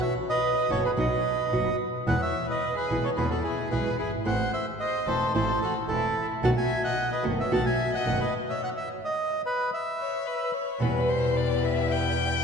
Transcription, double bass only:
0.70 F#1
0.97 B1
1.52 F#1
2.07 E2
2.88 B1
3.16 E2
3.70 B1
3.97 G1
4.24 A1
5.07 E1
5.34 A1
5.88 E1
6.43 B1
7.25 F#1
7.52 B1
8.06 F#1
10.82 E2

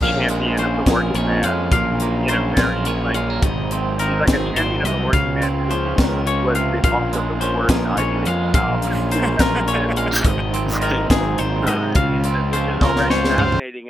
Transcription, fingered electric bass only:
0.01 A#1
0.86 A#1
1.14 A#1
1.43 F2
1.72 A#1
2.57 A#1
3.42 G#1
4.27 G#1
4.55 G#1
4.84 C2
5.13 C#2
5.98 C#2
6.84 A#1
7.69 A#1
7.97 A#1
8.26 F2
8.54 A#1
9.40 A#1
10.24 G#1
11.10 G#1
11.39 G#1
11.67 G#2
11.95 C#2
12.81 C#2

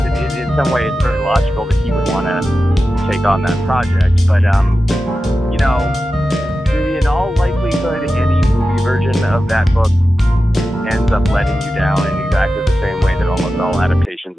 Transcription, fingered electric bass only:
Already playing: C2
0.48 D2
1.54 muted fingered electric bass stroke
1.71 A#1
2.42 F1
2.77 G1
3.84 F1
4.54 A1
5.25 A#1
5.60 C2
6.14 D2
7.20 muted fingered electric bass stroke
7.37 A#1
8.08 F1
8.43 G1
9.50 F1
10.20 A1
10.91 A#1
11.26 C2
11.79 D2
12.85 muted fingered electric bass stroke
13.02 A#1
13.74 F1

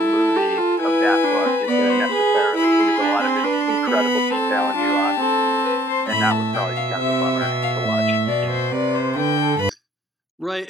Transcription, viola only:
Already playing: E4
0.36 G4
0.58 F4
0.80 E4
1.23 D4
1.45 C4
1.68 B3
2.12 G#4
2.55 E4
3.00 D4
3.21 C4
3.44 D4
3.87 B3
4.31 C4
4.76 D4
5.20 C4

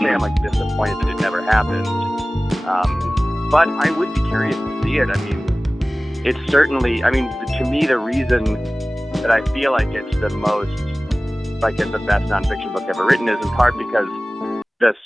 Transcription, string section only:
Already playing: D#5 D#6
0.52 F5 F6
3.16 E5 E6
5.81 C5 C6
7.79 A4 A5
8.45 B4 B5
9.79 C5 C6
11.12 E5 E6
12.78 D5 D6
13.76 A4 A5

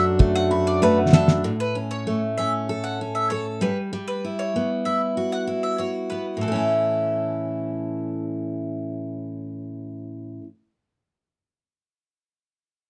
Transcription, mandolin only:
0.35 F#5
0.67 D5
0.83 B4
1.14 A4
1.60 B4
1.91 C#5
2.38 E5
2.84 F#5
3.15 E5
3.30 C#5
3.62 B4
4.08 B4
4.39 C#5
4.85 E5
5.32 F#5
5.63 E5
5.78 C#5
6.10 B4
6.41 A4

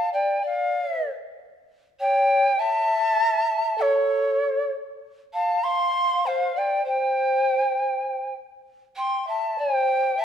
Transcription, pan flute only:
Already playing: F5
0.13 D5
0.42 D5
2.00 C#5
2.58 E5
3.78 A4
5.33 F5
5.63 F5
6.26 C5
6.55 D5
6.85 C5
8.96 G5
9.27 E5
9.58 C5
10.17 E5

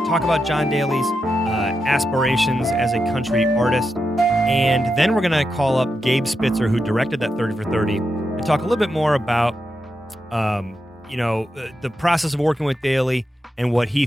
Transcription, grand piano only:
0.19 C2 C3
0.54 G3 A3 D#4 F4
0.88 G3 A3 D#4 F4
1.23 F2 A3
1.57 F2 A3 D4 F4
1.90 F2 A3 D4 F4
2.25 A1
2.59 F2 A3 D4 F4
2.95 F2 A3 D4 F4
3.27 A1 A2
3.61 F2 A3 D4 F4
3.95 F2 A3 D4 F4
4.30 A1 A2
4.63 F2 A3 D4 F4
4.98 F2 A3 D4 F4
5.32 F2
5.68 F3 A3 D4
6.03 F3 A3 D4
6.39 A1 A2
6.79 F3 A3 D4
7.20 F3 A3 D4
7.65 F2 F3 G3 A3 D#4
8.15 G4
8.23 C5
8.31 D#5
8.40 G5
8.50 C6
8.61 D#6
8.72 G6

